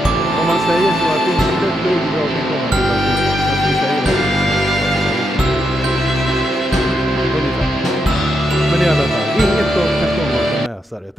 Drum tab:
CC |------------|------------|------------|x-----------|
RD |x-x-x-x-x-x-|x-x-x-x-x-x-|x-x-x-x-x---|--x-x-x-x-x-|
SD |------o-----|------o-----|------o----o|------o-----|
BD |o-----o-----|o-----o-----|o-----o---o-|o-----o-----|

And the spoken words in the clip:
Om man säger så att inte ett dugg bra kan komma från Karlskoga, det kanske ni säger det här förresten i Karlstad, jag vet inte. Mm, ungefär. Men i alla fall, inget gott kan komma från Nasaret.